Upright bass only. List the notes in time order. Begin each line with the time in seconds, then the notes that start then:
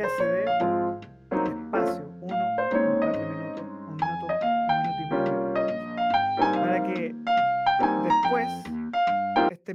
Already playing: C2
0.18 A#1
0.60 G#1
1.02 C2
1.46 D#2
1.87 F2
2.29 A2
2.71 A#2
3.14 G#2
3.57 G2
3.99 F2
4.41 D#2
4.84 C#2
5.26 C2
5.68 A#1
6.10 G#1
6.53 C2
6.82 muted upright bass stroke
6.95 D#2
7.37 C2
7.80 D#2
8.23 F2
8.65 D#2
8.94 muted upright bass stroke
9.07 G2